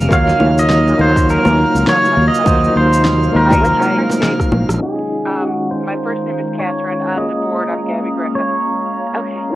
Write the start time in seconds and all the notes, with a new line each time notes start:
Already playing: C#3 A#3 C#4 F4 G#4 C5 F5 F6
0.09 D#2 F#3 A#3 D#4 F4 F#4 C#5, kick, cabasa
0.13 F5
0.28 snare, cabasa
0.40 D#2, high bongo
0.58 D#5, cabasa
0.70 snare, cabasa
0.87 cabasa
0.97 D#2 A#3 D#4 F4 F#4 C#5, high bongo
1.01 C5
1.16 kick, cabasa
1.29 A#4, cabasa
1.45 D#2, high bongo, cabasa
1.75 C#2, cabasa
1.87 C#5, snare, cabasa
2.04 high bongo, cabasa
2.17 D#2
2.28 D#5
2.34 cabasa
2.44 D#2 C3 G#3 A#3 D#4 F4 F#4 C5, kick, high bongo, cabasa
2.64 cabasa
2.76 D#2 C5
2.93 cabasa
3.04 snare, high bongo, cabasa
3.23 cabasa
3.32 D#2 A#3 D#4 F4 F#4 C5
3.36 A#4
3.51 kick, high bongo, cabasa
3.65 cabasa
3.82 cabasa
4.10 snare, high bongo, cabasa
4.23 cross-stick, snare, cabasa
4.40 kick, cross-stick, cabasa
4.52 A#1, high bongo
4.69 A#1, cross-stick, cabasa
4.79 D#3 G#3 C#4 D#4 F4 G#4 D#5 F5 A#5
5.47 F#4
5.71 C5
6.59 C#5
7.14 G#3 A#3 C#4 F4 G#4 C#5 D#5
8.35 C#5
9.50 C#3 F#3 A#3 D#4 F4